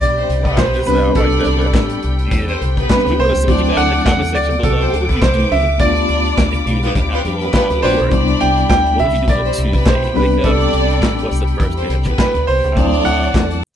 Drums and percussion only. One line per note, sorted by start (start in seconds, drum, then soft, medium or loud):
0.00 kick loud
0.00 closed hi-hat medium
0.17 closed hi-hat soft
0.30 closed hi-hat medium
0.45 kick medium
0.45 closed hi-hat medium
0.58 kick loud
0.58 snare loud
0.58 clap loud
0.73 closed hi-hat soft
0.87 open hi-hat medium
1.02 closed hi-hat soft
1.15 kick loud
1.15 closed hi-hat medium
1.32 closed hi-hat soft
1.44 closed hi-hat medium
1.61 closed hi-hat soft
1.74 kick loud
1.74 snare loud
1.74 clap medium
1.90 closed hi-hat medium
2.03 closed hi-hat medium
2.19 closed hi-hat soft
2.31 kick loud
2.31 closed hi-hat medium
2.48 closed hi-hat soft
2.62 closed hi-hat medium
2.77 kick medium
2.77 closed hi-hat soft
2.90 kick loud
2.90 snare loud
2.90 clap loud
3.06 snare soft
3.06 closed hi-hat soft
3.19 open hi-hat medium
3.35 closed hi-hat medium
3.48 kick loud
3.48 closed hi-hat medium
3.64 closed hi-hat soft
3.77 closed hi-hat medium
3.94 closed hi-hat soft
4.06 kick loud
4.06 snare loud
4.06 clap loud
4.22 closed hi-hat medium
4.35 closed hi-hat medium
4.51 closed hi-hat soft
4.63 kick loud
4.63 closed hi-hat medium
4.81 closed hi-hat soft
4.94 closed hi-hat medium
5.09 kick medium
5.09 closed hi-hat soft
5.22 kick loud
5.22 snare loud
5.22 clap loud
5.38 snare soft
5.38 closed hi-hat medium
5.52 open hi-hat medium
5.67 closed hi-hat soft
5.80 kick loud
5.80 closed hi-hat medium
5.96 closed hi-hat soft
6.09 closed hi-hat medium
6.26 closed hi-hat soft
6.38 kick loud
6.38 snare loud
6.38 clap medium
6.54 closed hi-hat medium
6.67 closed hi-hat medium
6.83 closed hi-hat medium
6.95 kick loud
6.95 closed hi-hat medium
7.13 closed hi-hat soft
7.25 closed hi-hat medium
7.41 closed hi-hat soft
7.54 kick loud
7.54 snare loud
7.54 clap medium
7.70 snare soft
7.70 closed hi-hat soft
7.83 open hi-hat medium
7.99 closed hi-hat soft
8.11 kick loud
8.11 closed hi-hat medium
8.28 closed hi-hat soft
8.41 closed hi-hat medium
8.57 closed hi-hat soft
8.70 kick loud
8.70 snare loud
8.70 clap medium
8.86 closed hi-hat soft
8.99 closed hi-hat medium
9.15 closed hi-hat medium
9.28 kick loud
9.28 closed hi-hat medium
9.45 closed hi-hat soft
9.58 closed hi-hat medium
9.73 kick medium
9.73 closed hi-hat medium
9.86 kick loud
9.86 snare loud
9.86 clap medium
10.03 snare soft
10.03 closed hi-hat soft
10.15 open hi-hat medium
10.32 closed hi-hat soft
10.44 kick loud
10.44 closed hi-hat medium
10.60 closed hi-hat soft
10.73 closed hi-hat medium
10.90 closed hi-hat soft
11.02 kick loud
11.02 snare loud
11.02 clap medium
11.19 closed hi-hat medium
11.31 closed hi-hat medium
11.47 closed hi-hat medium
11.60 kick loud
11.60 closed hi-hat medium
11.77 closed hi-hat soft
11.90 closed hi-hat medium
12.06 kick medium
12.06 closed hi-hat soft
12.18 kick loud
12.18 snare loud
12.18 clap loud
12.35 closed hi-hat soft
12.48 open hi-hat medium
12.64 closed hi-hat soft
12.77 kick loud
12.77 closed hi-hat medium
12.94 closed hi-hat soft
13.06 closed hi-hat medium
13.23 closed hi-hat medium
13.34 kick loud
13.34 snare loud
13.34 clap medium
13.51 closed hi-hat medium